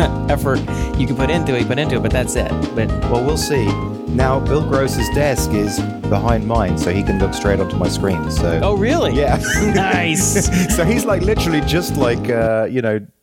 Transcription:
0.01 fretless electric bass G#1, tine electric piano A#3 C4 D#4 G4 A#4, kick, hi-hat pedal, ride
0.15 ride
0.28 kick, hi-hat pedal
0.42 fretless electric bass G#1, ride
0.55 snare, hi-hat pedal, ride
0.67 fretless electric bass G1, tine electric piano A#3 C4 D#4 G4 A#4, snare, ride
0.81 kick, hi-hat pedal
0.94 fretless electric bass G#1, kick, snare, ride
1.07 hi-hat pedal, ride
1.19 fretless electric bass D#2, tine electric piano A#3 C4 D#4 G4 A#4, kick, ride
1.32 fretless electric bass G#1, tine electric piano G5, snare, hi-hat pedal
1.46 snare, ride
1.59 fretless electric bass G#2, tine electric piano F5, snare, hi-hat pedal, ride
1.73 ride
1.84 fretless electric bass G#1, tine electric piano A#3 C4 D#4 G4 G#4 D#5, hi-hat pedal
1.97 ride
2.10 fretless electric bass G#1, kick, hi-hat pedal, ride
2.23 tine electric piano A#4, ride
2.36 tine electric piano C5, muted fretless electric bass stroke, kick, hi-hat pedal
2.49 fretless electric bass D#2, tine electric piano A#3 C4 D#4 G4 G#4 D5, ride
2.62 tine electric piano C5, snare, hi-hat pedal, ride
2.76 fretless electric bass G1, tine electric piano D5, snare, ride
2.88 tine electric piano D#5, kick, hi-hat pedal
3.02 fretless electric bass G#1, tine electric piano A#3 C4 D#4 G4 G#4 E5, kick, snare, ride
3.15 tine electric piano F5, muted fretless electric bass stroke, hi-hat pedal, ride
3.28 fretless electric bass D#2, tine electric piano G5, kick, ride
3.42 tine electric piano G#5, muted fretless electric bass stroke, hi-hat pedal
3.54 fretless electric bass G#1, tine electric piano A#5, snare, ride
3.66 tine electric piano A#3 C4 D#4 G4 G#4 C6, snare, hi-hat pedal, ride
3.81 fretless electric bass G#2, ride
3.94 hi-hat pedal
4.07 fretless electric bass D#2, snare, ride
4.19 fretless electric bass G#1, tine electric piano A#3 C4 D#4 G4 A#4, kick, hi-hat pedal, ride
4.33 ride
4.46 tine electric piano D5, kick, hi-hat pedal
4.60 fretless electric bass G#1, tine electric piano B4, ride
4.72 tine electric piano C5, snare, hi-hat pedal, ride
4.83 tine electric piano A#3 C4 D#4 G4 G#4 D#5, ride
4.88 fretless electric bass G1
4.93 tine electric piano G5
4.99 tine electric piano A#5, kick, hi-hat pedal
5.12 fretless electric bass G#1, tine electric piano G#5, kick, snare, ride
5.25 tine electric piano G5, hi-hat pedal, ride
5.37 fretless electric bass D#2, tine electric piano A#3 C4 D#4 G4 A#4, kick, ride
5.42 tine electric piano A#4
5.52 fretless electric bass G#1, tine electric piano D#5, snare, hi-hat pedal
5.64 tine electric piano G5, snare, ride
5.77 fretless electric bass G#2, snare, hi-hat pedal, ride
5.81 tine electric piano F5
5.89 ride
6.03 fretless electric bass G#1, tine electric piano A#3 C4 D#4 G4 A#4, hi-hat pedal
6.16 snare, ride
6.28 fretless electric bass G#1, kick, hi-hat pedal, ride
6.42 ride
6.55 muted fretless electric bass stroke, kick, hi-hat pedal
6.68 fretless electric bass D#2, tine electric piano A#3 C4 D#4 G4 A#4, ride
6.80 tine electric piano D#5, snare, hi-hat pedal, ride
6.95 fretless electric bass G1, tine electric piano F5, snare, ride
7.06 tine electric piano G#5, kick, hi-hat pedal
7.20 fretless electric bass G#1, tine electric piano A#3 C4 D#4 G4 A#4 F#5, kick, ride
7.32 tine electric piano G5, muted fretless electric bass stroke, hi-hat pedal, ride
7.45 fretless electric bass D#2, tine electric piano D#5, kick, ride
7.58 tine electric piano C5, muted fretless electric bass stroke, hi-hat pedal
7.71 fretless electric bass G#1, tine electric piano G#4, ride
7.84 tine electric piano A#3 C4 D#4 G4 A#4, snare, hi-hat pedal, ride
7.97 fretless electric bass G#2, tine electric piano G#4, ride
8.10 tine electric piano A#4, hi-hat pedal
8.23 fretless electric bass D#2, tine electric piano C5, ride
8.36 fretless electric bass G#1, tine electric piano A#3 C4 D#4 G4 G#4, kick, hi-hat pedal, ride
8.40 tine electric piano D5
8.49 tine electric piano G5, ride
8.63 kick, hi-hat pedal
8.76 fretless electric bass G#1, ride
8.89 snare, hi-hat pedal, ride
9.02 fretless electric bass G1, tine electric piano A#3 C4 D#4 G4 G#4, ride
9.15 tine electric piano D#5, kick, hi-hat pedal
9.28 fretless electric bass G#1, kick, snare, ride
9.40 hi-hat pedal, ride
9.53 fretless electric bass D#2, tine electric piano A#3 C4 D#4 G4 G#4, kick, ride
9.67 fretless electric bass G#1, tine electric piano G5, snare, hi-hat pedal
9.80 snare, ride
9.92 fretless electric bass G#2, snare, hi-hat pedal, ride
10.06 ride
10.19 fretless electric bass G#1, tine electric piano A#3 C4 D#4 G4 G#4, hi-hat pedal
10.32 snare, ride
10.45 fretless electric bass G#1, tine electric piano F5, kick, hi-hat pedal, ride
10.58 ride
10.70 tine electric piano D#5, muted fretless electric bass stroke, kick, hi-hat pedal
10.83 fretless electric bass D#2, tine electric piano A#3 C4 D#4 G4 G#4, ride
10.96 snare, hi-hat pedal, ride
11.10 fretless electric bass G1, snare, ride
11.23 kick, hi-hat pedal
11.36 fretless electric bass G#1, tine electric piano A#3 C4 D#4 G4 G#4, kick, ride
11.50 tine electric piano G5, muted fretless electric bass stroke, hi-hat pedal, ride
11.62 fretless electric bass D#2, kick, ride
11.76 muted fretless electric bass stroke, snare, hi-hat pedal
11.89 fretless electric bass G#1, snare, ride
12.00 tine electric piano A#3 C4 D#4 G4 G#4, snare, hi-hat pedal, ride
12.15 fretless electric bass G#2, ride
12.27 hi-hat pedal
12.41 fretless electric bass D#2, snare, ride

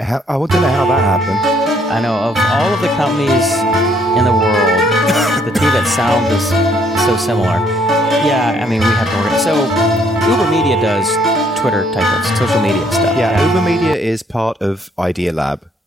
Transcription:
0.50 tanpura E3, sitar F4, tabla na, tabla ge
0.74 sitar A4
0.97 sitar A4, tabla tin, tabla ge
1.13 tanpura A3
1.20 sitar A4, tabla na
1.43 sitar C#4, tabla na
1.66 sitar D4, tabla na
1.75 tanpura A3
1.89 tabla tin
2.11 tabla na
2.35 tanpura A2, sitar A#3, tabla na, tabla ge
2.59 sitar A3
2.81 sitar C#4, tabla na
2.99 tanpura E3
3.06 sitar D4
3.27 sitar E4, tabla tin, tabla ge
3.50 sitar A4, tabla na
3.60 tanpura A3
3.73 sitar E4, tabla na, tabla ge
3.85 sitar F4
3.96 sitar A4
4.18 sitar A4, tabla tin, tabla ge
4.23 tanpura A3
4.42 sitar A4, tabla na
4.54 sitar G#4
4.66 sitar A4, tabla na
4.78 sitar A#4
4.85 tanpura A2
4.91 sitar A#3
5.02 sitar C#4
5.12 sitar D4, tabla tin
5.27 sitar A#3
5.48 tanpura E3
5.58 sitar A#3, tabla na, tabla ge
5.85 sitar A3
6.04 sitar C#4, tabla na, tabla ge
6.09 tanpura A3
6.27 sitar D4, tabla ge
6.50 sitar E4, tabla tin, tabla ge
6.72 tanpura A3, tabla na
6.95 sitar F4, tabla na, tabla ge
7.33 tanpura A2
7.41 sitar A4, tabla tin, tabla ge
7.66 sitar A4
7.87 sitar C#4, tabla na
7.93 tanpura E3
8.10 sitar C#4
8.21 sitar D4
8.33 tabla tin
8.55 tanpura A3
8.79 sitar A#3, tabla na, tabla ge
9.01 tabla te
9.06 sitar A3
9.16 tanpura A3
9.25 tabla na
9.30 sitar C#4
9.53 sitar D4
9.70 tabla na, tabla ge
9.76 tanpura A2, sitar E4
9.93 tabla ge
10.16 tabla na, tabla ge
10.21 sitar F4
10.40 tanpura E3, sitar A4
10.62 tabla tin, tabla ge
10.87 sitar A4
11.02 tanpura A3
11.08 sitar A4, tabla na
11.24 sitar E4
11.35 sitar D4
11.54 sitar A4, tabla tin
11.62 tanpura A3
11.99 sitar A#3, tabla na, tabla ge
12.22 tanpura A2, sitar A3, tabla te
12.34 tabla ge
12.46 sitar C#4, tabla na
12.69 sitar D4
12.85 tanpura E3
12.91 sitar E4, tabla tin, tabla ge
13.13 tabla na
13.35 sitar F4, tabla na, tabla ge
13.45 tanpura A3
13.81 sitar A4, tabla tin, tabla ge

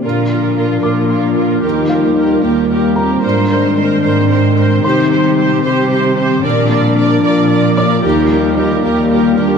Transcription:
0.03 cello section A#2, ambient pad F3 A#3 F4 A#4, french horn section D4, viola section F4 A#4
0.30 viola section F4 A#4
0.57 viola section F4 A#4
0.83 cello section A#2, viola section F4 A#4, felt piano D6
1.10 viola section F4 A#4
1.36 viola section F4 A#4
1.63 cello section D#2, ambient pad G3, french horn section D#4, viola section G4 A#4
1.89 viola section G4 A#4, felt piano F5
2.16 viola section G4 A#4
2.43 cello section D#2, french horn section A#3, viola section G4 A#4
2.70 viola section G4 A#4
2.95 french horn section C4, viola section G4 A#4, felt piano A#4 A#5
3.23 cello section G#2, ambient pad D#3 G#3 C4, french horn section D4, viola section A#4 C5
3.50 viola section A#4 C5
3.77 viola section A#4 C5
4.04 cello section G#2, viola section A#4 C5
4.30 viola section A#4 C5
4.57 viola section A#4 C5
4.83 cello section C3, ambient pad G3 G4, french horn section D#4, viola section G4 C5, felt piano C5 C6
5.11 viola section G4 C5
5.37 viola section G4 C5
5.63 cello section C3, french horn section C4, viola section G4 C5
5.90 viola section G4 C5
6.16 french horn section C4, viola section G4 C5
6.43 cello section A#2, ambient pad F3 A#3 F4 A#4, french horn section D4, viola section A#4 D5
6.70 viola section A#4 D5
6.97 viola section A#4 D5
7.24 cello section A#2, viola section A#4 D5
7.51 viola section A#4 D5
7.77 viola section A#4 D5, felt piano D5 D6
8.04 cello section D#2, ambient pad G3, french horn section D#4, viola section G4 A#4
8.31 viola section G4 A#4
8.58 viola section G4 A#4
8.84 cello section D#2, french horn section A#3, viola section G4 A#4
9.11 viola section G4 A#4
9.37 french horn section D4, viola section G4 A#4

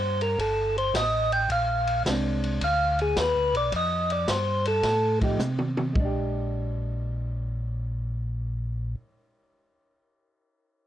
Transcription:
Already playing: tonewheel organ G2 C5
0.21 tonewheel organ A#4, ride
0.38 tonewheel organ G1 A4, kick, ride
0.77 tonewheel organ C5, ride
0.94 tonewheel organ A1 D#5, kick, snare, hi-hat pedal, ride
1.32 tonewheel organ G5, ride
1.49 tonewheel organ A#1 F5, kick, ride
1.87 ride
2.05 tonewheel organ C2, hollow-body jazz guitar G#3 C4 D4, kick, snare, hi-hat pedal, ride
2.44 ride
2.61 tonewheel organ D2 F5, kick, ride
2.99 tonewheel organ G#4, ride
3.16 tonewheel organ D#2 B4, kick, snare, hi-hat pedal, ride
3.36 tonewheel organ D2
3.54 tonewheel organ B1 D5, ride
3.72 tonewheel organ F2 D#5, kick, ride
4.10 tonewheel organ D5, ride
4.28 tonewheel organ G2 C5, kick, snare, hi-hat pedal, ride
4.65 tonewheel organ A4, ride
4.83 tonewheel organ A2, kick, snare, ride
5.21 hollow-body jazz guitar F3 A3 D#4 G4, kick, ride
5.39 tonewheel organ C3, hi-hat pedal, mid tom
5.58 high tom
5.77 high tom
5.93 tonewheel organ A#1, hollow-body jazz guitar G#3, kick
6.00 hollow-body jazz guitar D4
6.05 hollow-body jazz guitar G4

